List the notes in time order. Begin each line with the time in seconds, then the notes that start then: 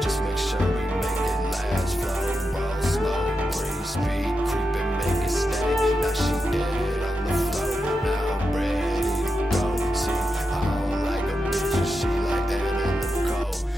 0.04 D3 A3 G4, frame drum
0.32 D3 A3
0.46 D3 A3
0.60 D3 A3 A4, frame drum
0.89 D3 A3, frame drum
1.03 D3 A3
1.16 D3 A3, frame drum
1.44 D3 A3, frame drum
1.60 D3 A3
1.64 G4
1.72 C3 G3 F4, frame drum
2.00 C3 G3, frame drum
2.14 C3 G3 G4
2.27 C3 G3, frame drum
2.56 C3 G3 G4, frame drum
2.69 C3 G3
2.83 C3 G3 A4, frame drum
3.12 C3 G3, frame drum
3.26 C3 G3
3.38 C3 G3, frame drum
3.67 C3 G3, frame drum
3.81 C3 G3
3.95 D3 A3 D4, frame drum
4.22 D3 A3 F4, frame drum
4.37 D3 A3
4.49 D3 A3 G4, frame drum
4.79 D3 A3
4.92 D3 A3
5.06 D3 A3 F4, frame drum
5.33 D3 A3 G4, frame drum
5.49 D3 A3
5.61 D3 A3 A4, frame drum
5.89 D3 A3, frame drum
6.03 D3 A3
6.16 C3 G3 D4, frame drum
6.44 C3 G3 F4, frame drum
6.59 C3 G3
6.71 C3 G3 G4, frame drum
7.01 C3 G3
7.15 C3 G3
7.27 C3 G3 F4, frame drum
7.55 C3 G4, frame drum
7.59 G3
7.72 C3 G3
7.83 C3 G3 A4, frame drum
8.13 C3 G3, frame drum
8.27 C3 G3
8.39 D3 A3 D4, frame drum
8.68 D3 A3, frame drum
8.80 D3 A3 F4
8.95 D3 A3, frame drum
9.22 D3 A3 G4
9.38 D3 A3
9.50 D3 A3 F4, frame drum
9.79 D3 A3, frame drum
9.94 D3 A3
10.08 D3 A3, frame drum
10.35 D3 A3, frame drum
10.48 D3 A3
10.55 F4
10.62 C3 G3, frame drum
10.66 D4
10.90 C3 G3, frame drum
11.04 C3 G3
11.09 F4
11.17 C3 G3, frame drum
11.22 G4
11.34 G4
11.45 C3 G3, frame drum
11.59 C3 G3
11.72 C3 G3, frame drum
11.76 F4
12.01 C3 G3, frame drum
12.15 C3 G3
12.29 C3 G3, frame drum
12.57 C3 G3 G4, frame drum
12.73 C3 G3
12.84 F3 C4, frame drum
13.13 F3 C4 F4
13.27 F3 C4, frame drum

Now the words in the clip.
Just make sure we make it last. Flow, roll, smoke, breathe, speed, creep and make it stack. Now she dead on the floor. Now I'm ready to like a bitch, and she like Anna Nicole.